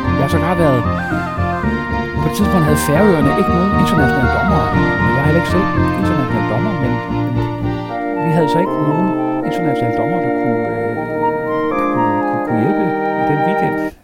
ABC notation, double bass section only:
X:1
M:6/8
L:1/8
Q:3/8=78
K:Bb
V:1 name="Double bass section" clef=bass
F,,, F,,, F,,, F,,, F,,, F,,, | D,, D,, D,, E,, E,, E,, | E,, E,, E,, E,, E,, E,, | F,,, F,,, F,,, F,,, F,,, F,,, |
B,,, B,,, B,,, B,,, B,,, B,,, | z6 | z6 | z6 |
z6 |]